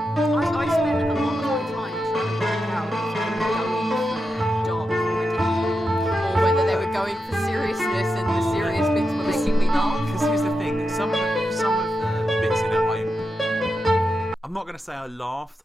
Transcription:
0.00 0.60 E3 medium
0.00 1.14 A3 medium
0.00 0.16 C#4 medium
0.05 2.21 A2 medium
0.16 0.41 D4 medium
0.42 0.65 E4 loud
0.42 tabla na medium
0.42 tabla ge medium
0.60 2.75 E3 medium
0.67 1.15 D4 loud
0.93 1.16 A4 soft
0.93 tabla tin medium
0.93 tabla ge medium
1.14 1.68 A3 medium
1.14 1.42 C#4 medium
1.42 2.20 B3 medium
1.42 tabla na medium
1.68 3.28 A3 medium
1.68 1.91 A4 soft
1.93 2.16 A4 soft
1.93 tabla na medium
2.15 2.40 A3 medium
2.21 4.35 A2 medium
2.40 2.91 G3 medium
2.40 tabla tin medium
2.75 4.88 E3 medium
2.91 3.14 A3 medium
2.91 tabla tin medium
3.15 3.40 G3 medium
3.15 tabla na medium
3.28 3.82 A3 medium
3.40 3.92 A3 medium
3.40 tabla na medium
3.67 tabla na medium
3.82 5.40 A3 medium
3.91 4.14 B3 loud
3.91 tabla tin medium
4.16 4.61 A3 medium
4.16 tabla na medium
4.36 7.91 A2 medium
4.36 4.62 A4 soft
4.40 tabla na medium
4.40 tabla ge medium
4.63 4.87 A4 soft
4.63 tabla te medium
4.77 tabla ge medium
4.88 6.32 E3 medium
4.88 5.37 F4 medium
4.88 5.12 A4 soft
4.88 tabla te medium
5.01 tabla te medium
5.14 5.36 A4 soft
5.14 tabla ke medium
5.27 tabla te medium
5.38 5.95 A3 medium
5.38 6.07 E4 medium
5.38 5.60 A4 soft
5.38 tabla na medium
5.38 tabla ge medium
5.63 5.85 A4 soft
5.63 tabla te medium
5.87 6.04 A4 soft
5.87 tabla na medium
5.87 tabla ge medium
5.95 6.85 A3 medium
6.06 6.10 A4 medium
6.10 6.36 G4 medium
6.10 6.34 A4 soft
6.10 tabla ge medium
6.32 8.43 E3 medium
6.32 tabla na loud
6.32 tabla ge medium
6.36 6.60 A4 loud
6.61 6.83 A4 soft
6.84 7.38 A3 medium
6.84 tabla na medium
7.08 7.30 A4 soft
7.08 tabla na medium
7.31 7.79 G4 loud
7.31 tabla tin medium
7.31 tabla ge medium
7.38 8.95 A3 medium
7.55 7.77 A4 soft
7.55 tabla na medium
7.66 tabla ke medium
7.78 8.28 F4 medium
7.78 tabla na medium
7.91 9.96 A2 medium
8.02 8.25 A4 soft
8.26 8.77 E4 medium
8.26 tabla na medium
8.26 tabla ge medium
8.43 10.48 E3 medium
8.51 8.73 A4 soft
8.74 9.05 D4 medium
8.74 tabla tin medium
8.74 tabla ge medium
8.95 9.45 A3 medium
9.01 9.22 A4 soft
9.05 9.25 C#4 medium
9.22 9.72 B3 medium
9.22 tabla te medium
9.34 tabla te medium
9.45 10.97 A3 medium
9.45 9.68 A4 soft
9.45 tabla ke medium
9.57 tabla te medium
9.69 tabla na medium
9.73 10.20 C#4 medium
9.92 10.15 A4 soft
9.92 tabla na medium
9.96 12.00 A2 medium
10.16 tabla tin medium
10.20 10.62 D4 medium
10.40 10.63 A4 soft
10.40 tabla na medium
10.49 12.49 E3 medium
10.63 10.86 A4 soft
10.63 tabla tin medium
10.86 11.10 A4 soft
10.86 tabla na medium
10.97 11.50 A3 medium
11.10 11.35 C#5 loud
11.10 tabla na medium
11.35 11.58 B4 medium
11.50 13.00 A3 medium
11.56 11.79 A4 medium
11.56 tabla tin medium
11.80 12.03 A4 soft
11.80 tabla na medium
12.01 14.34 A2 medium
12.01 tabla na medium
12.01 tabla ge medium
12.05 12.25 A4 soft
12.26 12.50 C#5 medium
12.26 tabla te medium
12.38 tabla ge soft
12.49 13.87 E3 medium
12.49 12.73 B4 medium
12.49 tabla na medium
12.72 12.93 A4 medium
12.72 tabla na medium
12.96 tabla te medium
13.00 13.50 A3 medium
13.07 tabla te medium
13.18 13.39 A4 soft
13.18 tabla ke medium
13.31 tabla te medium
13.39 13.61 C#5 medium
13.39 tabla te medium
13.50 14.34 A3 medium
13.54 tabla te medium
13.61 13.84 B4 medium
13.66 tabla ke medium
13.77 tabla te soft
13.85 14.34 E3 medium
13.85 13.95 A4 medium
13.85 tabla na loud
13.85 tabla ge loud
13.96 14.07 A4 soft
14.08 14.18 A4 soft
14.19 14.31 A4 soft

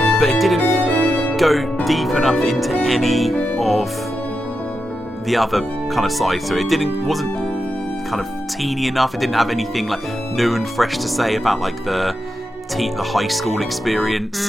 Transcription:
0.00 1.75 A2 loud
0.00 0.28 A5 loud
0.13 0.37 A4 medium
0.28 0.61 E4 loud
0.28 0.52 C#5 medium
0.28 0.37 E5 loud
0.43 0.67 A4 medium
0.57 0.82 C#4 medium
0.57 0.88 F#4 loud
0.57 0.88 F#5 loud
0.72 0.88 D4 medium
0.88 1.18 E4 loud
0.88 1.12 A4 medium
0.88 1.18 E5 loud
1.03 1.27 C#4 medium
1.18 1.42 C#5 medium
1.34 1.58 A4 medium
1.49 1.73 C#4 medium
1.63 1.79 C#5 medium
1.78 2.68 B1 medium
1.78 2.10 B3 medium
1.78 1.87 B4 loud
1.94 2.19 F#4 medium
2.09 2.39 D4 loud
2.09 2.34 B4 medium
2.09 2.40 D5 loud
2.25 2.50 F#4 medium
2.40 2.65 B3 medium
2.40 2.48 E4 medium
2.40 2.49 E5 loud
2.56 2.71 C#4 medium
2.71 3.62 G2 medium
2.71 3.01 F#4 loud
2.71 3.02 F#5 loud
2.87 3.12 E4 medium
3.02 3.33 E4 medium
3.02 3.27 B4 medium
3.02 3.10 E5 loud
3.17 3.43 E4 medium
3.33 3.58 B3 medium
3.33 3.42 D4 medium
3.33 3.64 D5 loud
3.49 3.65 C#4 soft
3.64 5.50 A2 medium
3.64 5.19 C#4 medium
3.64 5.20 C#5 medium
3.81 4.06 E4 medium
3.97 4.22 A4 medium
4.12 4.37 E4 medium
4.29 4.53 A3 medium
4.44 4.59 B3 medium
4.59 4.85 E4 medium
4.75 5.00 A3 medium
4.90 5.16 A4 medium
5.06 5.32 E4 medium
5.23 5.48 A3 medium
5.38 5.54 A4 medium
5.52 6.41 D2 medium
5.52 6.41 A3 medium
5.52 6.41 F#4 soft
5.52 6.40 A4 medium
5.52 6.42 D5 soft
5.52 5.68 F#5 medium
5.70 5.76 G5 medium
5.84 6.16 A5 medium
6.14 6.31 B5 medium
6.30 6.44 D6 medium
6.42 7.31 G2 medium
6.42 7.31 G3 soft
6.42 7.32 G4 soft
6.42 7.37 G4 medium
6.42 7.32 D5 soft
6.42 6.76 C#6 medium
6.74 7.04 B5 medium
7.05 7.36 A5 medium
7.33 9.10 G2 medium
7.33 9.10 B3 soft
7.33 8.26 E4 medium
7.33 9.11 G4 soft
7.33 9.11 E5 soft
7.33 8.85 G5 medium
8.26 8.34 D4 medium
8.56 8.64 E4 medium
8.87 8.95 G4 medium
9.13 10.01 G#2 medium
9.13 10.01 D4 soft
9.13 10.03 F4 medium
9.13 10.01 B4 soft
9.13 10.02 F5 soft
9.13 9.43 G#5 medium
9.45 9.76 B5 medium
9.74 10.07 D6 medium
10.03 10.90 A2 medium
10.03 10.90 C#4 soft
10.03 10.96 C#4 medium
10.03 10.91 A4 soft
10.03 10.91 E5 soft
10.03 10.36 E6 medium
10.35 10.52 D6 medium
10.50 10.64 B5 medium
10.65 10.73 C#6 medium
10.93 12.67 B1 medium
10.93 12.68 B3 soft
10.93 11.26 D4 medium
10.93 12.68 F#4 soft
10.93 12.68 D5 soft
10.93 12.40 B5 medium
11.25 11.54 F#4 medium
11.55 11.86 G4 medium
11.84 12.75 F#4 medium
12.70 13.58 A1 medium
12.70 13.59 C#4 soft
12.70 13.59 F#4 soft
12.70 13.64 A4 medium
12.70 13.59 C#5 soft
12.70 12.80 F#5 medium
13.02 13.10 A5 medium
13.32 13.62 B5 medium
13.59 14.12 B1 medium
13.59 14.12 B3 soft
13.59 14.12 F#4 medium
13.59 14.12 D5 soft
13.59 13.70 C#6 medium
13.92 14.12 B5 medium

